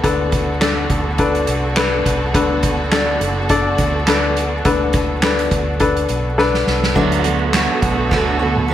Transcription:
0.00 0.86 D2 loud
0.00 6.92 D3 medium
0.00 0.86 D3 medium
0.00 6.92 B3 medium
0.00 0.03 D4 medium
0.00 0.49 D4 medium
0.00 6.92 F#4 medium
0.00 0.04 A4 medium
0.00 6.92 A4 medium
0.00 0.50 A4 medium
0.00 0.04 B4 medium
0.00 kick medium
0.00 closed hi-hat medium
0.04 0.50 B4 medium
0.32 kick medium
0.32 closed hi-hat medium
0.61 1.07 D4 medium
0.61 1.07 A4 medium
0.61 1.07 D5 medium
0.61 snare loud
0.61 clap medium
0.61 closed hi-hat medium
0.90 1.44 D2 medium
0.90 kick medium
0.90 closed hi-hat medium
1.18 1.65 D4 medium
1.18 1.65 A4 medium
1.18 1.65 B4 medium
1.18 kick medium
1.18 closed hi-hat medium
1.35 closed hi-hat soft
1.47 2.02 C2 medium
1.47 closed hi-hat medium
1.76 2.22 D4 medium
1.76 2.23 A4 medium
1.76 2.23 B4 medium
1.76 snare loud
1.76 clap loud
1.76 closed hi-hat medium
2.05 2.32 C2 medium
2.05 kick medium
2.05 closed hi-hat medium
2.34 3.17 D2 loud
2.34 3.17 D3 medium
2.34 2.80 D4 medium
2.34 2.80 A4 medium
2.34 2.81 B4 medium
2.34 kick loud
2.34 closed hi-hat medium
2.63 kick medium
2.63 closed hi-hat medium
2.92 3.38 D4 medium
2.92 3.38 A4 medium
2.92 3.38 D5 medium
2.92 snare loud
2.92 clap medium
2.92 closed hi-hat medium
3.21 3.75 F#1 loud
3.21 closed hi-hat medium
3.49 3.96 D4 medium
3.49 3.96 A4 medium
3.49 3.96 D5 medium
3.49 kick medium
3.49 closed hi-hat medium
3.78 4.61 D2 loud
3.78 kick medium
3.78 closed hi-hat medium
4.07 4.53 D4 medium
4.07 4.54 A4 medium
4.07 4.54 B4 medium
4.07 snare loud
4.07 clap medium
4.07 closed hi-hat loud
4.37 closed hi-hat medium
4.65 5.48 D2 loud
4.65 5.48 D3 medium
4.65 5.11 D4 medium
4.65 5.11 A4 medium
4.65 5.12 B4 medium
4.65 kick loud
4.65 closed hi-hat medium
4.93 kick medium
4.93 snare soft
4.93 closed hi-hat medium
5.22 5.69 D4 medium
5.22 5.69 A4 medium
5.22 5.69 B4 medium
5.22 snare loud
5.22 clap medium
5.22 closed hi-hat medium
5.39 closed hi-hat medium
5.51 6.05 D2 medium
5.51 kick medium
5.51 closed hi-hat medium
5.80 6.26 D4 medium
5.80 6.26 A4 medium
5.80 6.27 B4 medium
5.80 kick medium
5.80 closed hi-hat medium
5.97 closed hi-hat soft
6.09 6.63 B1 medium
6.09 closed hi-hat medium
6.38 6.84 D4 medium
6.38 6.84 A4 medium
6.38 6.84 B4 medium
6.38 snare medium
6.54 snare medium
6.67 6.94 C2 medium
6.67 snare medium
6.83 snare medium
6.94 7.66 D2 loud
6.94 8.74 D3 medium
6.94 7.25 D3 medium
6.94 7.35 F#3 soft
6.94 7.25 F#3 medium
6.94 7.36 A3 soft
6.94 7.25 A3 medium
6.94 8.74 B3 medium
6.94 7.24 B3 medium
6.94 7.36 D4 medium
6.94 8.74 F#4 medium
6.94 7.23 F#4 medium
6.94 8.74 A4 medium
6.94 kick medium
6.94 crash medium
7.12 closed hi-hat soft
7.24 7.53 A3 soft
7.24 7.54 B3 medium
7.24 7.53 F#4 medium
7.24 closed hi-hat medium
7.53 7.82 F#3 medium
7.53 7.83 A3 medium
7.53 7.82 B3 medium
7.53 7.81 F#4 medium
7.53 snare loud
7.53 clap medium
7.53 closed hi-hat medium
7.82 8.09 B1 medium
7.82 8.11 A3 soft
7.82 8.11 B3 medium
7.82 8.11 F#4 soft
7.82 kick medium
7.82 closed hi-hat medium
8.11 8.74 D2 loud
8.11 8.40 D3 medium
8.11 8.40 F#3 medium
8.11 8.41 A3 medium
8.11 8.40 B3 medium
8.11 8.38 F#4 medium
8.11 kick loud
8.11 snare medium
8.39 8.68 A3 soft
8.39 8.69 B3 soft
8.39 8.69 F#4 medium
8.56 high tom medium
8.68 8.74 F#3 medium
8.68 8.74 A3 medium
8.68 8.74 B3 medium

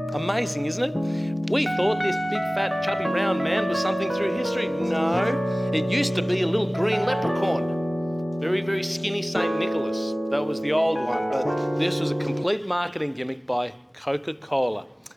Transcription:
0.00 0.96 B2 medium
0.00 0.96 A3 soft
0.00 0.97 D#4 medium
0.00 0.97 D5 medium
0.00 0.97 D#5 loud
0.95 3.01 E3 medium
0.95 3.02 G#3 medium
0.95 3.02 C#4 medium
1.66 1.98 F#5 medium
2.00 2.16 F#5 loud
2.35 2.68 E5 medium
2.71 2.87 D5 medium
2.87 3.06 E5 medium
3.05 4.06 F#3 medium
3.05 4.07 A#3 medium
3.05 4.07 E4 medium
3.05 3.41 C#5 medium
3.40 3.58 E5 medium
3.57 3.76 D5 medium
3.74 4.11 C#5 medium
4.10 4.43 B4 medium
4.45 4.61 A#4 medium
4.81 5.12 F#3 soft
4.81 5.13 A#3 soft
4.81 5.13 E4 medium
5.13 7.21 B2 medium
5.13 7.22 F#3 medium
5.13 6.53 A4 medium
5.13 6.54 C#5 medium
5.19 6.55 D5 medium
6.74 6.91 E5 medium
6.92 7.09 A4 medium
6.92 7.08 F#5 medium
7.09 7.43 C#5 soft
7.09 7.42 A5 medium
7.24 9.32 E3 medium
7.24 9.32 B3 medium
7.24 9.33 F#4 medium
7.28 9.34 G#4 medium
7.28 9.34 D5 medium
9.35 11.42 A3 medium
9.35 11.43 E4 medium
9.35 10.40 G#4 medium
9.39 10.41 B4 medium
9.39 10.42 C#5 medium
10.78 10.94 B5 medium
10.96 11.12 B4 medium
10.96 11.12 G#5 medium
11.13 11.30 A4 medium
11.13 11.29 F#5 medium
11.30 11.64 G#4 soft
11.30 11.63 E5 medium
11.45 12.44 D3 medium
11.45 12.44 D4 medium
11.45 12.44 F4 medium
11.45 12.44 F#4 medium
11.49 12.44 A#4 medium
11.49 12.44 C5 medium

